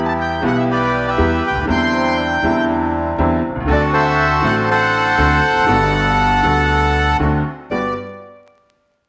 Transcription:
0.00 0.39 E2 medium
0.00 0.40 E2 medium
0.00 0.39 E3 medium
0.00 0.39 G3 medium
0.00 0.40 B3 medium
0.00 0.40 E4 medium
0.00 0.40 G4 medium
0.00 0.40 G4 loud
0.05 0.11 A5 medium
0.05 0.13 A5 medium
0.19 0.42 G5 medium
0.19 0.43 G5 medium
0.41 1.15 B1 medium
0.41 1.15 B2 medium
0.41 1.14 E3 medium
0.41 1.14 G3 medium
0.41 1.15 B3 medium
0.41 1.15 E4 medium
0.41 1.15 G4 medium
0.41 1.16 G4 medium
0.41 0.55 F#5 medium
0.47 0.57 F#5 medium
0.56 0.62 E5 medium
0.56 0.64 E5 medium
0.69 1.06 G4 medium
0.69 1.06 B4 medium
0.69 1.04 D5 medium
0.69 1.10 D5 medium
1.08 1.65 G4 medium
1.08 1.65 B4 medium
1.08 1.43 E5 medium
1.18 1.39 E2 medium
1.18 1.40 E2 loud
1.18 1.40 E3 medium
1.18 1.39 G3 medium
1.18 1.39 B3 medium
1.18 1.40 B3 medium
1.18 1.40 E4 medium
1.18 1.39 G4 medium
1.18 1.40 G4 medium
1.46 1.56 C#2 medium
1.46 1.55 C#2 medium
1.46 1.57 G5 medium
1.46 1.58 G5 loud
1.55 1.62 D2 medium
1.55 1.61 D2 medium
1.61 1.68 D#2 medium
1.61 2.38 D3 medium
1.67 2.39 E2 medium
1.67 2.40 E2 loud
1.67 2.39 E3 medium
1.67 2.39 G3 medium
1.67 2.39 C4 medium
1.67 2.40 C4 medium
1.67 2.40 D4 medium
1.67 2.40 E4 medium
1.67 2.65 G5 medium
1.72 2.17 C6 medium
1.72 2.17 C6 loud
1.94 2.17 C5 medium
2.17 2.41 D5 medium
2.42 3.14 E2 loud
2.42 3.15 E2 medium
2.42 3.14 D3 medium
2.42 3.15 E3 medium
2.42 3.15 G3 medium
2.42 3.14 C4 medium
2.42 3.15 C4 medium
2.42 3.15 D4 medium
2.42 3.15 E4 medium
2.42 3.16 E4 medium
2.42 2.69 E5 loud
2.68 3.15 D5 loud
3.18 3.39 E2 medium
3.18 3.39 D3 medium
3.18 3.39 E3 medium
3.18 3.39 G3 medium
3.18 3.39 C4 medium
3.18 3.39 D4 medium
3.18 3.39 E4 medium
3.18 3.53 C5 medium
3.49 3.55 B1 medium
3.55 3.62 C2 medium
3.60 3.67 C#2 medium
3.60 3.68 C#2 medium
3.66 4.39 D2 medium
3.66 4.39 D2 loud
3.66 4.39 D3 medium
3.66 4.38 A3 medium
3.66 4.39 C4 medium
3.66 4.39 C4 loud
3.66 4.39 D4 medium
3.66 4.39 F#4 loud
3.66 4.40 F#4 medium
3.66 4.64 F#4 medium
3.70 3.92 A4 medium
3.70 3.83 D5 loud
3.70 3.83 D5 medium
3.93 4.70 A4 medium
3.93 4.70 C5 medium
3.93 4.45 E5 loud
3.93 4.41 E5 medium
4.41 5.14 A1 medium
4.41 5.14 A1 loud
4.41 5.14 A2 medium
4.41 5.13 D3 medium
4.41 5.13 A3 medium
4.41 5.14 C4 medium
4.41 5.14 D4 medium
4.41 5.14 F#4 medium
4.41 5.15 F#4 medium
4.41 4.55 F#5 medium
4.45 4.56 F#5 loud
4.71 7.17 A4 medium
4.71 5.65 C5 medium
4.71 7.17 F#5 medium
4.71 7.17 F#5 loud
5.18 5.39 D2 medium
5.18 5.39 D3 medium
5.18 5.39 A3 medium
5.18 5.39 C4 medium
5.18 5.39 D4 medium
5.18 5.39 F#4 medium
5.50 5.55 E1 medium
5.50 5.56 E2 medium
5.56 5.60 F1 medium
5.56 5.62 F2 medium
5.61 5.66 F#1 medium
5.61 5.68 F#2 medium
5.66 6.39 G1 loud
5.66 6.39 G1 medium
5.66 6.39 G2 medium
5.66 6.39 D3 medium
5.66 6.39 G3 medium
5.66 6.40 G3 medium
5.66 6.40 B3 medium
5.66 6.40 F#4 loud
5.70 6.41 F#4 medium
6.42 7.16 D2 loud
6.42 7.16 D2 medium
6.42 7.16 D3 medium
6.42 7.16 G3 medium
6.42 7.16 B3 medium
6.42 7.16 F#4 medium
6.42 7.17 F#4 medium
7.19 7.41 D2 medium
7.19 7.41 D3 medium
7.19 7.41 A3 medium
7.19 7.41 C4 medium
7.19 7.42 D4 medium
7.19 7.41 F#4 medium
7.19 7.42 F#4 medium
7.70 7.91 G1 medium
7.70 7.92 G2 medium
7.70 7.92 G3 soft
7.70 7.92 B3 medium
7.70 7.92 F#4 medium
7.70 7.92 G4 medium
7.70 7.94 B4 medium
7.70 7.94 D5 medium

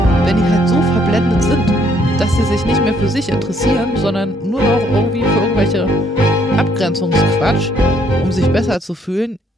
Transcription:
0.04 0.62 F1 soft
0.04 0.98 F2 soft
0.04 1.96 F3 soft
0.04 1.97 F3 soft
0.04 0.35 C4 soft
0.04 2.00 F4 soft
0.04 0.37 G#4 soft
0.04 0.37 G5 soft
0.04 taiko medium
0.36 0.68 C4 soft
0.36 0.70 G#4 soft
0.36 0.70 G5 soft
0.69 1.27 F1 soft
0.69 1.01 C4 soft
0.69 1.02 G#4 soft
0.69 1.32 G5 soft
1.03 1.34 C4 soft
1.03 1.34 G#4 soft
1.35 1.93 F1 soft
1.35 1.67 C4 soft
1.35 1.67 G#4 soft
1.35 1.84 G#5 soft
1.35 taiko medium
1.67 2.00 C4 soft
1.67 1.99 G#4 soft
1.67 taiko high medium
1.85 2.01 A#5 soft
2.00 2.58 F1 soft
2.00 2.33 C4 soft
2.00 2.32 G#4 soft
2.00 2.65 C6 soft
2.00 taiko mid medium
2.33 2.65 C4 soft
2.33 2.65 G#4 soft
2.33 taiko low medium
2.64 2.78 G#1 soft
2.64 2.74 G#1 soft
2.64 2.74 G#2 soft
2.64 7.74 C4 soft
2.64 2.96 C4 soft
2.64 7.74 A#4 soft
2.64 2.96 A#4 soft
2.64 2.96 G#5 soft
2.64 taiko soft
2.96 3.09 G#1 soft
2.96 3.06 G#1 soft
2.96 3.06 G#2 soft
2.96 3.06 C4 soft
2.96 3.06 G#4 soft
2.96 3.06 G5 soft
3.29 3.43 G#1 soft
3.29 3.39 G#1 soft
3.29 3.38 G#2 soft
3.29 3.39 C4 soft
3.29 3.39 A#4 soft
3.29 3.37 G#5 soft
3.62 3.75 G#1 soft
3.62 3.71 G#1 soft
3.62 3.70 G#2 soft
3.62 3.93 C4 soft
3.62 3.92 A#4 soft
3.62 3.92 G#5 soft
3.95 4.03 G#1 soft
3.95 4.08 G#1 soft
3.95 4.03 G#2 soft
3.95 4.03 C4 soft
3.95 4.03 G#4 soft
3.95 4.03 G5 soft
4.58 4.66 G#1 soft
4.58 4.72 G#1 soft
4.58 4.67 G#2 medium
4.58 4.89 C4 soft
4.58 4.89 A#4 soft
4.58 4.89 G#5 soft
4.91 4.99 G#1 soft
4.91 5.04 G#1 soft
4.91 5.00 G#2 soft
4.91 4.99 C4 soft
4.91 5.01 G#4 soft
4.91 5.00 G5 soft
5.23 5.31 G#1 medium
5.23 5.36 G#1 medium
5.23 5.32 G#2 medium
5.23 5.53 C4 soft
5.23 5.53 A#4 soft
5.23 5.54 G#5 medium
5.55 5.68 G#1 soft
5.55 5.63 G#1 soft
5.55 5.63 G#2 soft
5.55 5.63 C4 soft
5.55 5.63 G#4 soft
5.55 5.64 G5 soft
5.87 6.00 G#1 soft
5.87 5.95 G#1 soft
5.87 5.95 G#2 soft
5.87 5.95 C4 soft
5.87 5.95 A#4 soft
5.87 5.96 G#5 soft
6.18 6.31 G#1 medium
6.18 6.27 G#1 medium
6.18 6.27 G#2 medium
6.18 6.48 C4 medium
6.18 6.48 A#4 medium
6.18 6.49 G#5 medium
6.49 6.63 G#1 soft
6.49 6.58 G#1 soft
6.49 6.59 G#2 soft
6.49 6.57 C4 soft
6.49 6.60 G#4 soft
6.49 6.60 G5 soft
7.13 7.27 G#1 medium
7.13 7.22 G#1 medium
7.13 7.22 G#2 medium
7.13 7.44 C4 medium
7.13 7.44 A#4 medium
7.13 7.44 G#5 medium
7.45 7.53 G#1 soft
7.45 7.59 G#1 soft
7.45 7.55 G#2 soft
7.45 7.53 C4 soft
7.45 7.54 G#4 soft
7.45 7.55 G5 soft
7.76 7.90 F1 medium
7.76 7.86 F1 medium
7.76 7.84 F2 soft
7.76 7.87 F2 medium
7.76 8.75 C4 medium
7.76 8.08 C4 soft
7.76 8.75 G#4 medium
7.76 8.08 C5 medium
7.76 8.08 G#5 medium
7.76 taiko medium
7.85 7.91 F2 soft
7.92 7.99 F2 soft
8.00 8.06 F2 soft
8.08 8.22 F1 soft
8.08 8.18 F1 soft
8.08 8.14 F2 soft
8.08 8.18 F2 soft
8.08 8.18 C4 soft
8.08 8.18 A#4 soft
8.08 8.18 G5 soft
8.15 8.21 F2 soft
8.22 8.29 F2 soft
8.30 8.36 F2 soft
8.37 8.44 F2 soft
8.41 8.54 F1 soft
8.41 8.50 F1 soft
8.41 8.50 F2 soft
8.41 8.51 F2 soft
8.41 8.49 C4 soft
8.41 8.50 C5 soft
8.41 8.50 G#5 soft
8.53 8.59 F2 soft
8.60 8.66 F2 soft
8.67 8.73 F2 soft

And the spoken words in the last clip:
wenn die halt so verblendet sind, dass sie sich nicht mehr für sich interessieren, sondern nur noch irgendwie für irgendwelche Abgrenzungsquatsch, um sich besser zu fühlen.